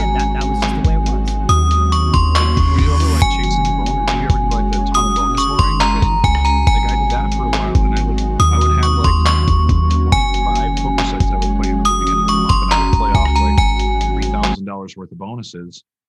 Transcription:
Already playing: G#1 D#3 F#3 G#3 C4 F#4 G#5
0.20 closed hi-hat
0.41 closed hi-hat
0.63 clap, closed hi-hat
0.84 G#1, kick, closed hi-hat
1.06 closed hi-hat
1.28 closed hi-hat
1.49 D#2 D#3 A#3 C#4 D#6, closed hi-hat
1.71 closed hi-hat
1.92 C#6, closed hi-hat
2.14 D#2 C6, kick, closed hi-hat
2.35 C#6, clap, closed hi-hat, reverse cymbal
2.57 D#2, kick, closed hi-hat
2.79 D#2, kick, closed hi-hat
3.00 closed hi-hat
3.22 F#1 G#3 C#4 F#4 G#5, kick, closed hi-hat
3.43 closed hi-hat
3.65 closed hi-hat
3.86 closed hi-hat
4.08 clap, closed hi-hat
4.30 F#1, kick, closed hi-hat
4.51 closed hi-hat
4.73 closed hi-hat
4.94 D#6, closed hi-hat
5.16 closed hi-hat
5.37 C#6, closed hi-hat
5.59 F#1 C6, kick, closed hi-hat
5.81 A#5, clap, closed hi-hat
6.02 F#1, kick, closed hi-hat
6.24 C#2 G#5, kick, closed hi-hat
6.35 cross-stick
6.45 A#5, closed hi-hat
6.67 G#1 D#3 F#3 C4 F#4 G#5, kick, closed hi-hat
6.89 closed hi-hat
7.10 closed hi-hat
7.32 closed hi-hat
7.54 clap, closed hi-hat
7.75 G#1, kick, closed hi-hat
7.97 closed hi-hat
8.18 closed hi-hat
8.39 D#2 F#3 A#3 C#4 D#6, closed hi-hat
8.61 closed hi-hat
8.83 C#6, closed hi-hat
9.04 D#2 C6, kick, closed hi-hat
9.26 C#6, clap, closed hi-hat
9.48 D#2, kick, closed hi-hat
9.69 D#2, kick, closed hi-hat
9.91 closed hi-hat
10.12 F#1 G#3 F#4 G#5, kick, closed hi-hat
10.34 closed hi-hat
10.55 closed hi-hat
10.77 closed hi-hat
10.99 clap, closed hi-hat
11.20 F#1, kick, closed hi-hat
11.42 closed hi-hat
11.63 closed hi-hat
11.85 D#6, closed hi-hat
12.07 closed hi-hat
12.28 C#6, closed hi-hat
12.49 F#1 C6, kick, closed hi-hat
12.71 A#5, clap, closed hi-hat
12.93 F#1, kick, closed hi-hat
13.15 C#2 G#5, kick, closed hi-hat
13.25 cross-stick
13.36 A#5, closed hi-hat
13.58 G#1 D#3 F#3 G#3 C4 G#5, kick, closed hi-hat
13.79 closed hi-hat
14.01 closed hi-hat
14.22 closed hi-hat
14.44 clap, closed hi-hat

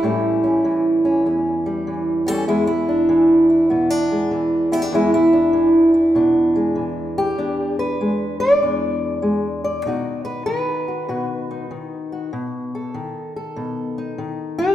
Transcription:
Already playing: E4
0.03 A2 E3 G3 C#4
0.44 C#4
0.64 E3
1.05 C#4
1.26 E2 C#4
1.66 G3
1.87 E3
2.27 G3 C#4 A4
2.48 E2 G#3 E4
2.67 E4
2.89 D4
3.09 E3
3.50 E4
3.70 B2 B3
3.90 D4
4.11 G#3
4.31 E3
4.72 B3 E4 G4
4.82 D4
4.92 E2 G#3 E4
5.14 E4
5.33 D4
5.53 E3
5.94 E4
6.15 B2 D4
6.56 G#3
6.75 E3
7.18 G4
7.38 E2 D4
7.79 B4
8.01 G#3
8.40 D5
8.62 E2 D4
9.22 G#3
9.64 D5
9.86 B2 D#3 D#4 F#4
10.25 B4
10.46 D#3 B4
10.88 F#4
11.08 B2 F#4
11.51 D#4
11.71 D#3
12.12 F#4
12.33 B2
12.75 A4
12.94 D#3
13.36 A4
13.56 B2
13.98 D#4
14.18 D#3
14.59 G4

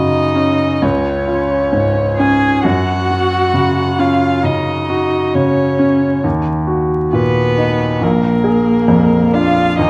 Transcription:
Already playing: F#2 C#3 D#4 F#4 D#5
0.35 C#4
0.82 C#2 C#4 C#5
1.27 F4
1.73 G#2
2.17 C#4 G#4 G#5
2.63 F#2 F#4 F#5
3.11 F#4
3.54 C#3
3.98 C#4 F4 F5
4.43 C#3 D#4 D#5
4.90 F#4
5.34 C#3 C#4 C#5
5.79 C#4
6.24 D#2
6.67 F#4
7.13 A#2 B3 B4
7.57 D#4
8.01 A#1 A#3 A#4
8.44 G#4
8.88 F2
9.33 D4 F4 F5
9.78 D#2 D#4 D#5

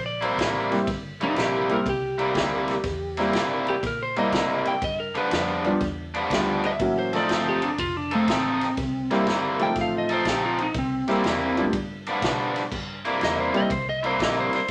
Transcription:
Already playing: A#1
0.06 D5
0.21 C3 G3 A#3 E4 C5, ride
0.38 A1 C3 G3 A#3 E4, kick, snare, ride
0.70 G3 A#3 C4 E4 G4, snare, ride
0.87 G1, kick, snare, ride
1.21 C3 G3 A#3 D#4 E4, ride
1.36 A#1 C3 G3 A#3 E4 G4, snare, ride
1.69 G3 A#3 C4 E4 G4, ride
1.73 A#4
1.86 C2 G4, kick, ride
2.18 C3 G3 A#3 E4, ride
2.35 D2 C3 G3 A#3 E4, kick, snare, ride
2.68 snare, ride
2.84 E2, kick, snare, ride
3.17 C3 G3 A#3 C4 E4 G4, snare, ride
3.33 G2 C3 G3 A#3 E4, snare, ride
3.67 G4, ride
3.83 A#2 A#4, kick, snare, ride
4.03 C5
4.16 C3 G3 A#3 C4 E4 G4 D#5, ride
4.32 G#2 C3 G3 A#3 E4, kick, snare, ride
4.65 G5, ride
4.82 G2 D#5, kick, ride
5.00 A#4
5.15 G2 F3 B3 D4 B4, muted fingered electric bass stroke, ride
5.31 F2 G2 F3 B3 D4, snare, ride
5.64 G3 B3 D4 F4 G4, ride
5.81 E2, kick, snare, ride
6.14 G2 F3 B3 D4, ride
6.30 D2 G2 F3 G3 B3 D4 F4 G4, kick, snare, ride
6.64 E5, ride
6.80 A1 F#3 A#3 C#4 E4 F#4, kick, ride
6.99 C5
7.13 F3 A3 C4 D#4 F4 A4 D5, snare, ride
7.29 G1 F3 C4 D#4 A4 C5, snare, ride
7.49 G4
7.62 D4, ride
7.78 F1 F4, kick, ride
7.97 D4
8.11 F3 A3 C4 D#4 A4, ride
8.27 A1 F3 C4 D#4 A4, kick, snare, ride
8.61 snare, ride
8.77 C2, kick, snare, ride
9.11 C3 G3 A#3 C4 E4 G4, snare, ride
9.27 G1 C3 G3 A#3 E4, snare, ride
9.59 F3 A3 C4 D#4 F4 G5, ride
9.76 A1, kick, snare, ride
9.81 F5
9.98 D#5
10.09 F3 C4 D#4 A4, ride
10.14 C5
10.25 A#1 F3 C4 D#4 A4, kick, snare, ride
10.29 G4
10.46 F4
10.58 D#4, ride
10.74 C2, kick, ride
10.78 C4
11.08 C3 G3 A#3 C4 E4 G4, muted fingered electric bass stroke, snare, ride
11.24 E2 C3 G3 A#3 E4, snare, ride
11.57 G3 B3 D4 F4 G4, ride
11.73 G2, kick, ride
12.06 G2 F3 B3 D4, ride
12.22 G2 B2 F3 B3 D4, kick, snare, ride
12.56 snare, ride
12.71 G2, kick, crash
13.05 C3 G3 A#3 E4, ride
13.21 E2 C3 G3 A#3 E4 D#5, snare, ride
13.40 C5
13.53 G3 A#3 C4 E4 G4 D#5, muted fingered electric bass stroke, ride
13.70 C2 C5, kick, ride
13.89 D#5
14.03 C3 G3 A#3 E4 C5, ride
14.19 A#1 C3 G3 A#3 E4 D#5, kick, snare, ride
14.40 C5
14.53 C5, muted fingered electric bass stroke, snare, ride

